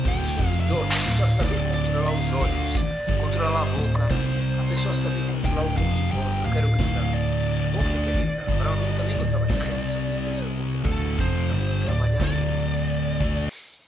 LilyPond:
<<
  \new Staff \with { instrumentName = "Lead electric guitar" } { \time 4/4 \key d \minor \tempo 4 = 89 g''8. f''4~ f''16 d''8 d''8 f''4 | d''4 c''8. d''16 c''4 c''8. r16 | g''8 f''8 g''8 f''4 d''4 d''8~ | d''2.~ d''8 r8 |
a'8 c''4 d''8 d''2 | }
  \new Staff \with { instrumentName = "Distorted electric guitar" } { \clef bass \time 4/4 \key d \minor <d, a, d>8 <f, c f>8 <g, d g>8 <d, a,>8 <d, a, d>4. <d a d'>8 | r8 <g, d g>4 <d, a,>8 <c g c'>2 | <d, a, d>8 <f, c f>8 <g, d g>8 <d, a,>8 <d, a, d>4. <d a d'>8 | r8 <g, d g>4 <d, a,>8 <c g c'>2 |
<d, a, d>8 <f, c f>8 <g, d g>8 <d, a,>8 <d, a, d>4. <d a d'>8 | }
  \new Staff \with { instrumentName = "Distorted electric guitar" } { \clef bass \time 4/4 \key d \minor <d, a, d>8 <f, c f>8 <g, d g>8 <d, a,>8 <d, a, d>4. <d a d'>8 | r8 <g, d g>4 <d, a,>8 <c g c'>2 | <d, a, d>8 <f, c f>8 <g, d g>8 <d, a,>8 <d, a, d>4. <d a d'>8 | r8 <g, d g>4 <d, a,>8 <c g c'>2 |
<d, a, d>8 <f, c f>8 <g, d g>8 <d, a,>8 <d, a, d>4. <d a d'>8 | }
  \new Staff \with { instrumentName = "Picked electric bass" } { \clef bass \time 4/4 \key d \minor d,,8 f,,8 g,,8 d,,8 d,,4. d,8 | r8 g,,4 d,,8 c,2 | d,,8 f,,8 g,,8 d,,8 d,,4. d,8 | r8 g,,4 d,,8 c,2 |
d,,8 f,,8 g,,8 d,,8 d,,4. d,8 | }
  \new DrumStaff \with { instrumentName = "Drums" } \drummode { \time 4/4 <cymc bd>8 bd8 cymc4 <cymc bd sn>4 cymc8 bd8 | <cymc bd>8 bd8 cymc4 <cymc bd sn>16 sn8. cymc4 | <cymc bd>8 bd8 cymc4 <cymc bd sn>4 cymc8 bd8 | <cymc bd>8 bd8 cymc4 <cymc bd sn>16 sn8. cymc4 |
<cymc bd>8 bd8 cymc4 <cymc bd sn>4 cymc8 bd8 | }
>>